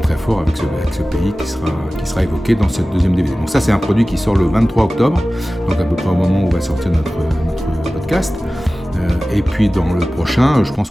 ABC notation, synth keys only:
X:1
M:4/4
L:1/8
Q:"Swing 16ths" 1/4=111
K:Fmix
V:1 name="Synth keys"
z2 c2 A G2 F- | F2 z6 | F G B B2 d d2 | c B A G =E3 z |
z2 c2 A G2 F |]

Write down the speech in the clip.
très fort avec ce, avec ce pays qui sera, qui sera évoqué dans cette deuxième DVD. Donc, ça, c'est un produit qui sort le 23 octobre, donc à peu près au moment où va sortir notre, notre podcast. Euh, et puis dans le prochain, je pense